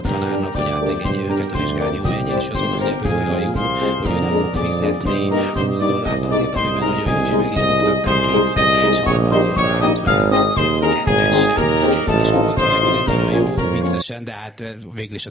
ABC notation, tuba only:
X:1
M:2/4
L:1/8
Q:1/4=120
K:Ablyd
V:1 name="Tuba" clef=bass
G,,2 D,,2 | G,,2 D,,2 | C,,2 G,,,2 | F,,2 C,,2 |
F,,2 F,,2 | G,,2 G,,2 | C,,2 C,,2 | C,,2 C,,2 |
[K:Ab] C,,2 C,,2 | B,,,2 B,,,2 | A,,,2 E,,2 | A,,,2 E,,2 |
=A,,,2 A,,,2 | B,,,2 F,,2 |]